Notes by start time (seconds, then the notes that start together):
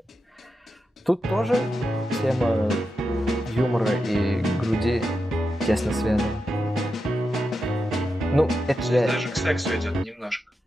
0.09 closed hi-hat
0.38 closed hi-hat
0.66 closed hi-hat
0.96 closed hi-hat
1.24 A2 C#3 E3 A3 C#4 G#4, brush sweep, kick
1.52 B2 C#3 E3 A3 C#4 G#4, snare, hi-hat pedal
1.72 snare
1.81 A2 C#3 E3 A3 C#4 G#4, brush sweep, kick
2.10 G#2 C#3 E3 A3 C#4 G#4, snare, hi-hat pedal
2.30 snare
2.40 F#2 C#3 E3 A#3 C#4 F#4, brush sweep, kick
2.70 C#3 E3 A#3 C#4 F#4, snare, hi-hat pedal
2.98 C#2 C#3 E3 A#3 C#4 F#4, brush sweep, kick
3.27 C#3 E3 A#3 C#4 F#4, snare, hi-hat pedal
3.46 snare
3.56 B2 F#3 A3 D#4 F#4, brush sweep, kick
3.85 B2 F#3 A3 D#4 F#4, snare, hi-hat pedal
4.04 snare
4.14 F#2 B2 F#3 A3 D#4 F#4, brush sweep, kick
4.44 B2 F#3 A3 D#4 F#4, snare, hi-hat pedal
4.62 snare
4.72 E2 E3 B3 D4 G#4, brush sweep, kick
5.02 F#2 E3 B3 D4 G#4, snare, hi-hat pedal
5.31 E2 E3 B3 D4 G#4, brush sweep, kick
5.60 D2 E3 B3 D4 G#4, snare, hi-hat pedal
5.79 snare
5.89 C#2 C#3 E3 B3 C#4 G#4, brush sweep, kick
6.18 C#3 E3 B3 C#4 G#4, snare, hi-hat pedal
6.47 G#2 C#3 E3 B3 C#4 G#4, brush sweep, kick
6.76 C#3 E3 B3 C#4 G#4, snare, hi-hat pedal
6.93 snare
7.05 B2 F#3 A3 D#4 F#4, brush sweep, kick
7.33 B2 F#3 A3 D#4 F#4, snare, hi-hat pedal
7.52 snare
7.62 G#2 B2 F#3 A3 D#4 F#4, brush sweep, kick
7.91 F#2 B2 F#3 A3 D#4 F#4, snare, hi-hat pedal
8.20 E2 E3 B3 D4 G#4, brush sweep, kick
8.49 E3 B3 D4 G#4, snare, hi-hat pedal
8.68 snare
8.78 B2 E3 B3 D4 G#4, brush sweep, kick
9.06 E3 B3 D4 G#4, snare, hi-hat pedal
9.25 snare
9.36 F#2 C#3 E3 A3 C#4 F#4, brush sweep, kick
9.65 E2 C#3 E3 A3 C#4 F#4, snare, hi-hat pedal
9.95 F#2 C#3 E3 A3 C#4 F#4, brush sweep, kick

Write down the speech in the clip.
Тут тоже тема юмора и груди тесно связана. Ну, это... Здесь даже к сексу идет немножко.